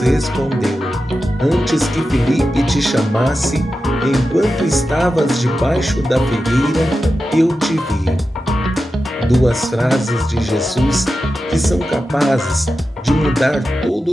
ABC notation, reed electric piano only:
X:1
M:4/4
L:1/16
Q:"Swing 16ths" 1/4=104
K:Ebm
V:1 name="Reed electric piano"
[B,CG] z2 [B,CG] z [B,CG] z [B,CG] z2 [B,CG] z2 [B,CG] z [B,CG] | [=CDA] z2 [CDA] z [CDA] z [CDA] z2 [CDA] [DA] z [CDA] z [CDA] | [=CDA] z2 [CDA] z [CDA] z [CDA] z2 [CDA] [DA] z [CDA] z [CDA] | z16 |
z16 | z16 |]
V:2 name="Reed electric piano" clef=bass
z2 [A,,E,]2 z2 [A,,E,]2 [A,,E,]2 z4 [A,,E,]2 | z2 [B,,F,]2 z2 [B,,F,]2 [B,,F,]2 z4 [B,,F,]2 | z2 [B,,F,]2 z2 [B,,F,]2 [B,,F,]2 z4 [B,,F,]2 | z16 |
z16 | z16 |]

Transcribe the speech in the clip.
respondeu: Antes que Filipe te chamasse, enquanto estavas debaixo da figueira, eu te vi. Duas frases de Jesus que são capazes de mudar todo